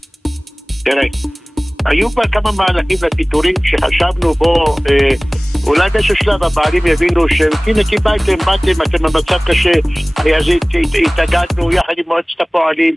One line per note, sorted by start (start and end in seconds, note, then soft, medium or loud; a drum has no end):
0.03 closed hi-hat medium
0.14 closed hi-hat soft
0.25 0.40 D2 loud
0.25 open hi-hat loud
0.25 high conga medium
0.36 closed hi-hat medium
0.47 closed hi-hat medium
0.58 closed hi-hat soft
0.69 0.84 A1 medium
0.69 open hi-hat medium
0.80 closed hi-hat medium
0.91 closed hi-hat medium
1.02 1.10 C2 medium
1.02 closed hi-hat soft
1.02 high conga medium
1.13 1.28 C2 loud
1.13 open hi-hat loud
1.24 closed hi-hat medium
1.24 high conga medium
1.35 closed hi-hat medium
1.46 closed hi-hat soft
1.57 1.73 C2 loud
1.57 open hi-hat medium
1.57 high conga medium
1.68 closed hi-hat soft
1.79 kick loud
1.79 closed hi-hat medium
1.90 closed hi-hat soft
2.01 2.17 F1 loud
2.01 open hi-hat loud
2.01 high conga medium
2.12 closed hi-hat soft
2.23 kick loud
2.23 closed hi-hat medium
2.35 closed hi-hat soft
2.46 2.61 C2 medium
2.46 open hi-hat loud
2.57 closed hi-hat soft
2.68 kick loud
2.68 closed hi-hat medium
2.79 2.86 G1 medium
2.79 closed hi-hat soft
2.79 high conga medium
2.90 3.05 G1 loud
2.90 open hi-hat loud
3.01 closed hi-hat medium
3.12 kick loud
3.12 closed hi-hat medium
3.23 closed hi-hat soft
3.34 3.49 G1 loud
3.34 open hi-hat medium
3.45 closed hi-hat soft
3.56 kick loud
3.56 closed hi-hat medium
3.67 closed hi-hat soft
3.78 3.93 F1 loud
3.78 kick loud
3.78 open hi-hat loud
3.78 high conga medium
3.89 closed hi-hat soft
4.00 kick loud
4.00 closed hi-hat medium
4.11 closed hi-hat soft
4.22 4.37 C2 medium
4.22 kick loud
4.22 open hi-hat loud
4.33 closed hi-hat medium
4.44 kick loud
4.44 closed hi-hat medium
4.55 4.63 A1 medium
4.55 kick medium
4.55 closed hi-hat soft
4.55 high conga medium
4.66 4.81 A1 loud
4.66 kick loud
4.66 open hi-hat loud
4.77 kick medium
4.77 closed hi-hat medium
4.77 high conga medium
4.88 kick loud
4.88 closed hi-hat medium
4.99 kick loud
4.99 closed hi-hat soft
5.10 5.26 A1 loud
5.10 kick loud
5.10 open hi-hat loud
5.10 high conga medium
5.21 kick loud
5.21 closed hi-hat medium
5.32 kick loud
5.32 closed hi-hat medium
5.32 crash loud
5.32 shaker medium
5.43 closed hi-hat soft
5.43 shaker soft
5.54 5.70 C2 loud
5.54 open hi-hat loud
5.54 high conga medium
5.66 closed hi-hat medium
5.66 shaker medium
5.76 kick loud
5.76 clap loud
5.76 closed hi-hat medium
5.76 shaker medium
5.88 closed hi-hat soft
5.88 shaker soft
5.99 6.14 G1 medium
5.99 open hi-hat medium
6.10 closed hi-hat medium
6.10 shaker medium
6.21 kick loud
6.21 closed hi-hat medium
6.21 shaker medium
6.32 6.39 F1 medium
6.32 closed hi-hat soft
6.32 high conga medium
6.32 shaker soft
6.43 6.58 F1 loud
6.43 open hi-hat loud
6.54 closed hi-hat medium
6.54 shaker medium
6.65 kick loud
6.65 clap loud
6.65 closed hi-hat medium
6.65 shaker medium
6.76 closed hi-hat soft
6.76 shaker soft
6.87 7.02 F1 loud
6.87 open hi-hat medium
6.98 closed hi-hat medium
6.98 shaker medium
7.09 kick loud
7.09 closed hi-hat medium
7.09 shaker medium
7.20 closed hi-hat soft
7.20 shaker soft
7.31 7.46 D2 loud
7.31 open hi-hat loud
7.31 high conga medium
7.42 closed hi-hat medium
7.42 shaker medium
7.53 kick loud
7.53 clap loud
7.53 closed hi-hat medium
7.53 shaker medium
7.64 closed hi-hat soft
7.64 shaker soft
7.75 7.90 A1 medium
7.75 open hi-hat medium
7.86 closed hi-hat medium
7.86 shaker medium
7.97 kick loud
7.97 closed hi-hat medium
7.97 shaker medium
8.08 8.16 C2 medium
8.08 closed hi-hat soft
8.08 high conga medium
8.08 shaker soft
8.19 8.34 C2 loud
8.19 clap soft
8.19 open hi-hat loud
8.30 closed hi-hat medium
8.30 high conga medium
8.30 shaker medium
8.41 kick loud
8.41 clap loud
8.41 closed hi-hat medium
8.41 shaker medium
8.52 closed hi-hat soft
8.52 shaker soft
8.63 8.78 C2 loud
8.63 open hi-hat loud
8.63 high conga medium
8.74 closed hi-hat medium
8.74 shaker medium
8.85 kick loud
8.85 closed hi-hat medium
8.85 shaker medium
8.96 closed hi-hat soft
8.96 shaker soft
9.07 9.23 F1 loud
9.07 open hi-hat loud
9.07 high conga medium
9.18 closed hi-hat medium
9.18 shaker medium
9.29 kick loud
9.29 clap loud
9.29 closed hi-hat medium
9.29 shaker medium
9.40 closed hi-hat soft
9.40 shaker soft
9.52 9.67 C2 medium
9.52 open hi-hat loud
9.63 closed hi-hat medium
9.63 shaker medium
9.74 kick loud
9.74 closed hi-hat medium
9.74 shaker medium
9.85 9.92 G1 medium
9.85 closed hi-hat soft
9.85 high conga medium
9.85 shaker soft
9.96 10.11 G1 loud
9.96 open hi-hat loud
10.07 closed hi-hat medium
10.07 shaker medium
10.18 kick loud
10.18 clap loud
10.18 closed hi-hat medium
10.18 shaker medium
10.29 closed hi-hat soft
10.29 shaker soft
10.40 10.55 G1 loud
10.40 open hi-hat loud
10.51 closed hi-hat soft
10.51 shaker medium
10.62 kick loud
10.62 closed hi-hat medium
10.62 shaker medium
10.73 closed hi-hat soft
10.73 shaker soft
10.84 10.99 F1 loud
10.84 open hi-hat loud
10.84 high conga medium
10.95 closed hi-hat soft
10.95 shaker medium
11.06 kick loud
11.06 clap loud
11.06 closed hi-hat medium
11.06 shaker medium
11.17 closed hi-hat soft
11.17 shaker soft
11.28 11.43 C2 medium
11.28 open hi-hat loud
11.39 closed hi-hat medium
11.39 shaker medium
11.50 kick loud
11.50 closed hi-hat medium
11.50 shaker medium
11.61 11.69 A2 medium
11.61 closed hi-hat soft
11.61 high conga medium
11.61 shaker soft
11.72 11.81 A1 loud
11.72 clap soft
11.72 open hi-hat loud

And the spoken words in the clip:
תראה, היו כבר כמה מהלכים לפיטורים שחשבנו בו... אה, אולי באיזשהו שלב הבעלים יבינו שהנה קיבלתם, באתם, אתם במצב קשה, אז התאגדנו יחד עם מועצת הפועלים,